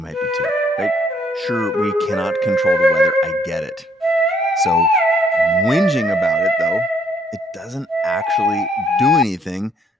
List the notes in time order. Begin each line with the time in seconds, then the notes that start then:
0.12 B4
0.44 E5
0.49 D5
0.77 G5
0.82 E5
1.09 B4 C5
1.42 B4
1.74 G#4
2.07 C5
2.13 D5
2.21 C5
4.01 E5
4.34 G5
4.66 A5
4.99 E5
5.31 E5
5.63 D5
5.94 E5
7.89 E5
8.21 A5
8.25 G#5
8.53 G5
8.86 G#5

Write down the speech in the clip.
might be too, right? Sure, we cannot control the weather. I get it. So, whinging about it, though, it doesn't actually do anything